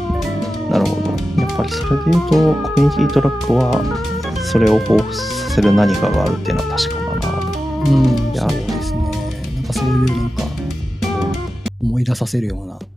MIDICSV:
0, 0, Header, 1, 5, 480
1, 0, Start_track
1, 0, Tempo, 317628
1, 813, Time_signature, 4, 2, 24, 8
1, 17651, End_track
2, 0, Start_track
2, 0, Title_t, "Tonewheel organ"
2, 0, Program_c, 0, 16
2, 0, Note_on_c, 0, 65, 73
2, 326, Note_off_c, 0, 65, 0
2, 374, Note_on_c, 0, 64, 79
2, 847, Note_off_c, 0, 64, 0
2, 852, Note_on_c, 0, 63, 91
2, 1732, Note_off_c, 0, 63, 0
2, 2087, Note_on_c, 0, 67, 79
2, 2523, Note_off_c, 0, 67, 0
2, 2589, Note_on_c, 0, 70, 94
2, 2761, Note_off_c, 0, 70, 0
2, 2775, Note_on_c, 0, 68, 97
2, 3243, Note_on_c, 0, 65, 94
2, 3249, Note_off_c, 0, 68, 0
2, 3524, Note_on_c, 0, 68, 99
2, 3529, Note_off_c, 0, 65, 0
2, 5906, Note_on_c, 0, 70, 101
2, 5992, Note_off_c, 0, 68, 0
2, 6356, Note_off_c, 0, 70, 0
2, 6406, Note_on_c, 0, 73, 89
2, 6488, Note_off_c, 0, 73, 0
2, 6589, Note_on_c, 0, 72, 95
2, 7532, Note_on_c, 0, 69, 82
2, 7576, Note_off_c, 0, 72, 0
2, 7833, Note_on_c, 0, 72, 94
2, 7838, Note_off_c, 0, 69, 0
2, 8281, Note_off_c, 0, 72, 0
2, 8311, Note_on_c, 0, 73, 94
2, 8397, Note_off_c, 0, 73, 0
2, 8522, Note_on_c, 0, 72, 103
2, 9481, Note_on_c, 0, 69, 81
2, 9503, Note_off_c, 0, 72, 0
2, 9609, Note_off_c, 0, 69, 0
2, 9754, Note_on_c, 0, 69, 108
2, 10211, Note_on_c, 0, 70, 99
2, 10250, Note_off_c, 0, 69, 0
2, 10846, Note_off_c, 0, 70, 0
2, 10933, Note_on_c, 0, 67, 96
2, 11408, Note_on_c, 0, 63, 83
2, 11414, Note_off_c, 0, 67, 0
2, 12166, Note_on_c, 0, 62, 88
2, 12191, Note_off_c, 0, 63, 0
2, 12608, Note_off_c, 0, 62, 0
2, 12859, Note_on_c, 0, 62, 90
2, 12983, Note_off_c, 0, 62, 0
2, 13167, Note_on_c, 0, 63, 73
2, 14040, Note_off_c, 0, 63, 0
2, 14768, Note_on_c, 0, 68, 87
2, 15202, Note_off_c, 0, 68, 0
2, 15246, Note_on_c, 0, 65, 65
2, 15516, Note_off_c, 0, 65, 0
2, 16681, Note_on_c, 0, 67, 103
2, 17116, Note_off_c, 0, 67, 0
2, 17156, Note_on_c, 0, 65, 67
2, 17325, Note_off_c, 0, 65, 0
2, 17651, End_track
3, 0, Start_track
3, 0, Title_t, "Hollow-body jazz guitar"
3, 0, Program_c, 1, 26
3, 345, Note_on_c, 1, 51, 52
3, 354, Note_on_c, 1, 55, 51
3, 358, Note_on_c, 1, 61, 50
3, 374, Note_on_c, 1, 65, 66
3, 601, Note_off_c, 1, 51, 0
3, 606, Note_off_c, 1, 55, 0
3, 608, Note_off_c, 1, 61, 0
3, 616, Note_off_c, 1, 65, 0
3, 1604, Note_on_c, 1, 51, 61
3, 1605, Note_on_c, 1, 55, 67
3, 1616, Note_on_c, 1, 61, 62
3, 1625, Note_on_c, 1, 65, 65
3, 2225, Note_off_c, 1, 51, 0
3, 2226, Note_off_c, 1, 55, 0
3, 2232, Note_off_c, 1, 61, 0
3, 2236, Note_off_c, 1, 65, 0
3, 3704, Note_on_c, 1, 56, 50
3, 3714, Note_on_c, 1, 60, 50
3, 3726, Note_on_c, 1, 62, 57
3, 3962, Note_off_c, 1, 56, 0
3, 3967, Note_off_c, 1, 60, 0
3, 3973, Note_off_c, 1, 62, 0
3, 4474, Note_on_c, 1, 56, 62
3, 4483, Note_on_c, 1, 60, 62
3, 4484, Note_on_c, 1, 62, 65
3, 4641, Note_off_c, 1, 56, 0
3, 4646, Note_off_c, 1, 60, 0
3, 4646, Note_off_c, 1, 62, 0
3, 5627, Note_on_c, 1, 56, 51
3, 5636, Note_on_c, 1, 60, 58
3, 5648, Note_on_c, 1, 62, 65
3, 5886, Note_off_c, 1, 56, 0
3, 5890, Note_off_c, 1, 60, 0
3, 5896, Note_off_c, 1, 62, 0
3, 6396, Note_on_c, 1, 53, 51
3, 6400, Note_on_c, 1, 57, 62
3, 6413, Note_on_c, 1, 63, 65
3, 6414, Note_on_c, 1, 67, 67
3, 6564, Note_off_c, 1, 53, 0
3, 6566, Note_off_c, 1, 57, 0
3, 6573, Note_off_c, 1, 63, 0
3, 6573, Note_off_c, 1, 67, 0
3, 7359, Note_on_c, 1, 53, 58
3, 7368, Note_on_c, 1, 57, 53
3, 7376, Note_on_c, 1, 63, 56
3, 7380, Note_on_c, 1, 67, 55
3, 7527, Note_off_c, 1, 53, 0
3, 7531, Note_off_c, 1, 57, 0
3, 7535, Note_off_c, 1, 63, 0
3, 7537, Note_off_c, 1, 67, 0
3, 8482, Note_on_c, 1, 53, 53
3, 8490, Note_on_c, 1, 57, 45
3, 8492, Note_on_c, 1, 67, 56
3, 8497, Note_on_c, 1, 63, 59
3, 8755, Note_off_c, 1, 53, 0
3, 8760, Note_off_c, 1, 57, 0
3, 8761, Note_off_c, 1, 67, 0
3, 8763, Note_off_c, 1, 63, 0
3, 8977, Note_on_c, 1, 53, 60
3, 8983, Note_on_c, 1, 57, 66
3, 8994, Note_on_c, 1, 67, 75
3, 8996, Note_on_c, 1, 63, 72
3, 9695, Note_off_c, 1, 53, 0
3, 9698, Note_off_c, 1, 57, 0
3, 9703, Note_off_c, 1, 67, 0
3, 9704, Note_off_c, 1, 63, 0
3, 12152, Note_on_c, 1, 56, 53
3, 12158, Note_on_c, 1, 60, 62
3, 12176, Note_on_c, 1, 62, 59
3, 12325, Note_off_c, 1, 56, 0
3, 12328, Note_off_c, 1, 60, 0
3, 12337, Note_off_c, 1, 62, 0
3, 13113, Note_on_c, 1, 53, 65
3, 13120, Note_on_c, 1, 57, 67
3, 13133, Note_on_c, 1, 63, 66
3, 13136, Note_on_c, 1, 67, 72
3, 13285, Note_off_c, 1, 53, 0
3, 13288, Note_off_c, 1, 57, 0
3, 13295, Note_off_c, 1, 63, 0
3, 13296, Note_off_c, 1, 67, 0
3, 15978, Note_on_c, 1, 51, 54
3, 15989, Note_on_c, 1, 55, 54
3, 15990, Note_on_c, 1, 61, 62
3, 16001, Note_on_c, 1, 65, 53
3, 16155, Note_off_c, 1, 51, 0
3, 16160, Note_off_c, 1, 55, 0
3, 16161, Note_off_c, 1, 61, 0
3, 16166, Note_off_c, 1, 65, 0
3, 16928, Note_on_c, 1, 51, 78
3, 16943, Note_on_c, 1, 55, 77
3, 16944, Note_on_c, 1, 61, 75
3, 16954, Note_on_c, 1, 65, 72
3, 17108, Note_off_c, 1, 51, 0
3, 17116, Note_off_c, 1, 55, 0
3, 17116, Note_off_c, 1, 61, 0
3, 17121, Note_off_c, 1, 65, 0
3, 17651, End_track
4, 0, Start_track
4, 0, Title_t, "Tonewheel organ"
4, 0, Program_c, 2, 16
4, 0, Note_on_c, 2, 43, 86
4, 322, Note_off_c, 2, 43, 0
4, 333, Note_on_c, 2, 44, 81
4, 799, Note_off_c, 2, 44, 0
4, 815, Note_on_c, 2, 46, 80
4, 1280, Note_off_c, 2, 46, 0
4, 1289, Note_on_c, 2, 43, 83
4, 1757, Note_off_c, 2, 43, 0
4, 1774, Note_on_c, 2, 41, 77
4, 2239, Note_off_c, 2, 41, 0
4, 2252, Note_on_c, 2, 39, 75
4, 2719, Note_off_c, 2, 39, 0
4, 2736, Note_on_c, 2, 38, 84
4, 3201, Note_off_c, 2, 38, 0
4, 3210, Note_on_c, 2, 36, 87
4, 3679, Note_off_c, 2, 36, 0
4, 3683, Note_on_c, 2, 34, 78
4, 3960, Note_off_c, 2, 34, 0
4, 3989, Note_on_c, 2, 34, 34
4, 4083, Note_off_c, 2, 34, 0
4, 4177, Note_on_c, 2, 38, 78
4, 4643, Note_off_c, 2, 38, 0
4, 4664, Note_on_c, 2, 34, 76
4, 5127, Note_off_c, 2, 34, 0
4, 5149, Note_on_c, 2, 36, 91
4, 5610, Note_off_c, 2, 36, 0
4, 5628, Note_on_c, 2, 38, 75
4, 6090, Note_off_c, 2, 38, 0
4, 6098, Note_on_c, 2, 39, 75
4, 6566, Note_off_c, 2, 39, 0
4, 6577, Note_on_c, 2, 41, 77
4, 7046, Note_off_c, 2, 41, 0
4, 7051, Note_on_c, 2, 43, 87
4, 7523, Note_off_c, 2, 43, 0
4, 7533, Note_on_c, 2, 45, 85
4, 8004, Note_off_c, 2, 45, 0
4, 8017, Note_on_c, 2, 47, 82
4, 8287, Note_off_c, 2, 47, 0
4, 8305, Note_on_c, 2, 47, 39
4, 8402, Note_off_c, 2, 47, 0
4, 8486, Note_on_c, 2, 48, 73
4, 8962, Note_off_c, 2, 48, 0
4, 8972, Note_on_c, 2, 45, 86
4, 9445, Note_off_c, 2, 45, 0
4, 9449, Note_on_c, 2, 43, 76
4, 9923, Note_off_c, 2, 43, 0
4, 9942, Note_on_c, 2, 38, 85
4, 10410, Note_off_c, 2, 38, 0
4, 10421, Note_on_c, 2, 39, 75
4, 10889, Note_off_c, 2, 39, 0
4, 10910, Note_on_c, 2, 41, 92
4, 11374, Note_off_c, 2, 41, 0
4, 11389, Note_on_c, 2, 37, 80
4, 11853, Note_off_c, 2, 37, 0
4, 11868, Note_on_c, 2, 35, 94
4, 12333, Note_off_c, 2, 35, 0
4, 12348, Note_on_c, 2, 34, 76
4, 12813, Note_off_c, 2, 34, 0
4, 12831, Note_on_c, 2, 31, 91
4, 13294, Note_off_c, 2, 31, 0
4, 13321, Note_on_c, 2, 29, 77
4, 13778, Note_off_c, 2, 29, 0
4, 13786, Note_on_c, 2, 36, 83
4, 14251, Note_off_c, 2, 36, 0
4, 14265, Note_on_c, 2, 38, 75
4, 14535, Note_off_c, 2, 38, 0
4, 14558, Note_on_c, 2, 38, 43
4, 14652, Note_off_c, 2, 38, 0
4, 14738, Note_on_c, 2, 39, 81
4, 15206, Note_off_c, 2, 39, 0
4, 15215, Note_on_c, 2, 41, 77
4, 15370, Note_on_c, 2, 38, 52
4, 15373, Note_off_c, 2, 41, 0
4, 15534, Note_on_c, 2, 34, 60
4, 15536, Note_off_c, 2, 38, 0
4, 15686, Note_off_c, 2, 34, 0
4, 15691, Note_on_c, 2, 38, 85
4, 16161, Note_off_c, 2, 38, 0
4, 16172, Note_on_c, 2, 39, 81
4, 16446, Note_off_c, 2, 39, 0
4, 16470, Note_on_c, 2, 39, 40
4, 16564, Note_off_c, 2, 39, 0
4, 16654, Note_on_c, 2, 41, 93
4, 17121, Note_off_c, 2, 41, 0
4, 17137, Note_on_c, 2, 37, 82
4, 17404, Note_off_c, 2, 37, 0
4, 17422, Note_on_c, 2, 37, 36
4, 17518, Note_off_c, 2, 37, 0
4, 17651, End_track
5, 0, Start_track
5, 0, Title_t, "Drums"
5, 147, Note_on_c, 9, 36, 52
5, 298, Note_off_c, 9, 36, 0
5, 332, Note_on_c, 9, 44, 65
5, 332, Note_on_c, 9, 51, 62
5, 335, Note_on_c, 9, 36, 20
5, 484, Note_off_c, 9, 44, 0
5, 484, Note_off_c, 9, 51, 0
5, 486, Note_off_c, 9, 36, 0
5, 630, Note_on_c, 9, 38, 56
5, 633, Note_on_c, 9, 51, 45
5, 781, Note_off_c, 9, 38, 0
5, 784, Note_off_c, 9, 51, 0
5, 812, Note_on_c, 9, 36, 18
5, 813, Note_on_c, 9, 51, 50
5, 964, Note_off_c, 9, 36, 0
5, 964, Note_off_c, 9, 51, 0
5, 1098, Note_on_c, 9, 38, 45
5, 1250, Note_off_c, 9, 38, 0
5, 1289, Note_on_c, 9, 44, 70
5, 1289, Note_on_c, 9, 51, 70
5, 1291, Note_on_c, 9, 36, 18
5, 1440, Note_off_c, 9, 44, 0
5, 1440, Note_off_c, 9, 51, 0
5, 1442, Note_off_c, 9, 36, 0
5, 1588, Note_on_c, 9, 51, 38
5, 1739, Note_off_c, 9, 51, 0
5, 1775, Note_on_c, 9, 36, 23
5, 1782, Note_on_c, 9, 51, 64
5, 1926, Note_off_c, 9, 36, 0
5, 1933, Note_off_c, 9, 51, 0
5, 2066, Note_on_c, 9, 38, 30
5, 2218, Note_off_c, 9, 38, 0
5, 2254, Note_on_c, 9, 36, 18
5, 2254, Note_on_c, 9, 44, 47
5, 2254, Note_on_c, 9, 51, 67
5, 2405, Note_off_c, 9, 36, 0
5, 2406, Note_off_c, 9, 44, 0
5, 2406, Note_off_c, 9, 51, 0
5, 2540, Note_on_c, 9, 51, 44
5, 2692, Note_off_c, 9, 51, 0
5, 2731, Note_on_c, 9, 51, 55
5, 2732, Note_on_c, 9, 36, 23
5, 2882, Note_off_c, 9, 51, 0
5, 2883, Note_off_c, 9, 36, 0
5, 3211, Note_on_c, 9, 44, 52
5, 3211, Note_on_c, 9, 51, 68
5, 3213, Note_on_c, 9, 36, 21
5, 3362, Note_off_c, 9, 44, 0
5, 3362, Note_off_c, 9, 51, 0
5, 3364, Note_off_c, 9, 36, 0
5, 3503, Note_on_c, 9, 38, 80
5, 3506, Note_on_c, 9, 51, 63
5, 3654, Note_off_c, 9, 38, 0
5, 3657, Note_off_c, 9, 51, 0
5, 4180, Note_on_c, 9, 36, 21
5, 4185, Note_on_c, 9, 44, 52
5, 4185, Note_on_c, 9, 51, 64
5, 4331, Note_off_c, 9, 36, 0
5, 4336, Note_off_c, 9, 44, 0
5, 4336, Note_off_c, 9, 51, 0
5, 4664, Note_on_c, 9, 36, 25
5, 4674, Note_on_c, 9, 51, 54
5, 4815, Note_off_c, 9, 36, 0
5, 4825, Note_off_c, 9, 51, 0
5, 5145, Note_on_c, 9, 36, 26
5, 5150, Note_on_c, 9, 44, 65
5, 5150, Note_on_c, 9, 51, 69
5, 5296, Note_off_c, 9, 36, 0
5, 5301, Note_off_c, 9, 44, 0
5, 5301, Note_off_c, 9, 51, 0
5, 5445, Note_on_c, 9, 51, 43
5, 5597, Note_off_c, 9, 51, 0
5, 5625, Note_on_c, 9, 36, 25
5, 5630, Note_on_c, 9, 51, 60
5, 5776, Note_off_c, 9, 36, 0
5, 5781, Note_off_c, 9, 51, 0
5, 5792, Note_on_c, 9, 38, 30
5, 5943, Note_off_c, 9, 38, 0
5, 5951, Note_on_c, 9, 38, 42
5, 6101, Note_on_c, 9, 36, 20
5, 6102, Note_off_c, 9, 38, 0
5, 6110, Note_on_c, 9, 44, 60
5, 6110, Note_on_c, 9, 51, 66
5, 6253, Note_off_c, 9, 36, 0
5, 6261, Note_off_c, 9, 44, 0
5, 6261, Note_off_c, 9, 51, 0
5, 6391, Note_on_c, 9, 51, 44
5, 6542, Note_off_c, 9, 51, 0
5, 6577, Note_on_c, 9, 36, 21
5, 6579, Note_on_c, 9, 51, 50
5, 6728, Note_off_c, 9, 36, 0
5, 6730, Note_off_c, 9, 51, 0
5, 7052, Note_on_c, 9, 36, 24
5, 7052, Note_on_c, 9, 44, 58
5, 7052, Note_on_c, 9, 51, 66
5, 7203, Note_off_c, 9, 36, 0
5, 7204, Note_off_c, 9, 44, 0
5, 7204, Note_off_c, 9, 51, 0
5, 7339, Note_on_c, 9, 51, 45
5, 7490, Note_off_c, 9, 51, 0
5, 7531, Note_on_c, 9, 36, 26
5, 7531, Note_on_c, 9, 51, 58
5, 7682, Note_off_c, 9, 36, 0
5, 7682, Note_off_c, 9, 51, 0
5, 8012, Note_on_c, 9, 36, 21
5, 8012, Note_on_c, 9, 44, 58
5, 8012, Note_on_c, 9, 51, 68
5, 8163, Note_off_c, 9, 36, 0
5, 8163, Note_off_c, 9, 44, 0
5, 8163, Note_off_c, 9, 51, 0
5, 8302, Note_on_c, 9, 36, 43
5, 8454, Note_off_c, 9, 36, 0
5, 8492, Note_on_c, 9, 36, 18
5, 8498, Note_on_c, 9, 51, 52
5, 8643, Note_off_c, 9, 36, 0
5, 8650, Note_off_c, 9, 51, 0
5, 8785, Note_on_c, 9, 38, 33
5, 8936, Note_off_c, 9, 38, 0
5, 8974, Note_on_c, 9, 36, 27
5, 8976, Note_on_c, 9, 44, 67
5, 8976, Note_on_c, 9, 51, 70
5, 9125, Note_off_c, 9, 36, 0
5, 9127, Note_off_c, 9, 44, 0
5, 9127, Note_off_c, 9, 51, 0
5, 9264, Note_on_c, 9, 36, 62
5, 9276, Note_on_c, 9, 51, 42
5, 9415, Note_off_c, 9, 36, 0
5, 9427, Note_off_c, 9, 51, 0
5, 9456, Note_on_c, 9, 36, 26
5, 9461, Note_on_c, 9, 51, 69
5, 9607, Note_off_c, 9, 36, 0
5, 9612, Note_off_c, 9, 51, 0
5, 9941, Note_on_c, 9, 36, 23
5, 9951, Note_on_c, 9, 44, 62
5, 9951, Note_on_c, 9, 51, 63
5, 10092, Note_off_c, 9, 36, 0
5, 10102, Note_off_c, 9, 44, 0
5, 10102, Note_off_c, 9, 51, 0
5, 10250, Note_on_c, 9, 51, 49
5, 10401, Note_off_c, 9, 51, 0
5, 10422, Note_on_c, 9, 36, 19
5, 10431, Note_on_c, 9, 51, 59
5, 10573, Note_off_c, 9, 36, 0
5, 10582, Note_off_c, 9, 51, 0
5, 10904, Note_on_c, 9, 36, 19
5, 10910, Note_on_c, 9, 44, 53
5, 10910, Note_on_c, 9, 51, 75
5, 11055, Note_off_c, 9, 36, 0
5, 11061, Note_off_c, 9, 44, 0
5, 11061, Note_off_c, 9, 51, 0
5, 11203, Note_on_c, 9, 51, 44
5, 11354, Note_off_c, 9, 51, 0
5, 11382, Note_on_c, 9, 36, 20
5, 11382, Note_on_c, 9, 51, 61
5, 11533, Note_off_c, 9, 36, 0
5, 11533, Note_off_c, 9, 51, 0
5, 11865, Note_on_c, 9, 36, 17
5, 11868, Note_on_c, 9, 44, 62
5, 11868, Note_on_c, 9, 51, 62
5, 12016, Note_off_c, 9, 36, 0
5, 12016, Note_on_c, 9, 38, 27
5, 12019, Note_off_c, 9, 44, 0
5, 12019, Note_off_c, 9, 51, 0
5, 12152, Note_on_c, 9, 51, 45
5, 12167, Note_off_c, 9, 38, 0
5, 12180, Note_on_c, 9, 38, 44
5, 12304, Note_off_c, 9, 51, 0
5, 12331, Note_off_c, 9, 38, 0
5, 12348, Note_on_c, 9, 36, 17
5, 12350, Note_on_c, 9, 51, 55
5, 12499, Note_off_c, 9, 36, 0
5, 12501, Note_off_c, 9, 51, 0
5, 12829, Note_on_c, 9, 36, 22
5, 12830, Note_on_c, 9, 44, 60
5, 12830, Note_on_c, 9, 51, 77
5, 12980, Note_off_c, 9, 36, 0
5, 12981, Note_off_c, 9, 44, 0
5, 12981, Note_off_c, 9, 51, 0
5, 13121, Note_on_c, 9, 38, 71
5, 13124, Note_on_c, 9, 51, 55
5, 13272, Note_off_c, 9, 38, 0
5, 13275, Note_off_c, 9, 51, 0
5, 13601, Note_on_c, 9, 36, 54
5, 13752, Note_off_c, 9, 36, 0
5, 13792, Note_on_c, 9, 44, 58
5, 13792, Note_on_c, 9, 51, 68
5, 13943, Note_off_c, 9, 44, 0
5, 13943, Note_off_c, 9, 51, 0
5, 14070, Note_on_c, 9, 51, 44
5, 14221, Note_off_c, 9, 51, 0
5, 14263, Note_on_c, 9, 36, 18
5, 14264, Note_on_c, 9, 51, 53
5, 14414, Note_off_c, 9, 36, 0
5, 14415, Note_off_c, 9, 51, 0
5, 14558, Note_on_c, 9, 38, 33
5, 14709, Note_off_c, 9, 38, 0
5, 14740, Note_on_c, 9, 36, 27
5, 14742, Note_on_c, 9, 38, 72
5, 14745, Note_on_c, 9, 44, 59
5, 14745, Note_on_c, 9, 51, 67
5, 14892, Note_off_c, 9, 36, 0
5, 14893, Note_off_c, 9, 38, 0
5, 14896, Note_off_c, 9, 44, 0
5, 14896, Note_off_c, 9, 51, 0
5, 15218, Note_on_c, 9, 36, 25
5, 15220, Note_on_c, 9, 51, 68
5, 15369, Note_off_c, 9, 36, 0
5, 15371, Note_off_c, 9, 51, 0
5, 15688, Note_on_c, 9, 38, 68
5, 15691, Note_on_c, 9, 44, 59
5, 15691, Note_on_c, 9, 51, 68
5, 15692, Note_on_c, 9, 36, 23
5, 15839, Note_off_c, 9, 38, 0
5, 15842, Note_off_c, 9, 44, 0
5, 15842, Note_off_c, 9, 51, 0
5, 15844, Note_off_c, 9, 36, 0
5, 15979, Note_on_c, 9, 51, 43
5, 16130, Note_off_c, 9, 51, 0
5, 16173, Note_on_c, 9, 36, 17
5, 16176, Note_on_c, 9, 51, 55
5, 16324, Note_off_c, 9, 36, 0
5, 16327, Note_off_c, 9, 51, 0
5, 16654, Note_on_c, 9, 36, 25
5, 16655, Note_on_c, 9, 38, 74
5, 16658, Note_on_c, 9, 44, 54
5, 16658, Note_on_c, 9, 51, 82
5, 16805, Note_off_c, 9, 36, 0
5, 16806, Note_off_c, 9, 38, 0
5, 16809, Note_off_c, 9, 44, 0
5, 16809, Note_off_c, 9, 51, 0
5, 16948, Note_on_c, 9, 51, 41
5, 17099, Note_off_c, 9, 51, 0
5, 17131, Note_on_c, 9, 36, 21
5, 17133, Note_on_c, 9, 51, 64
5, 17283, Note_off_c, 9, 36, 0
5, 17285, Note_off_c, 9, 51, 0
5, 17651, End_track
0, 0, End_of_file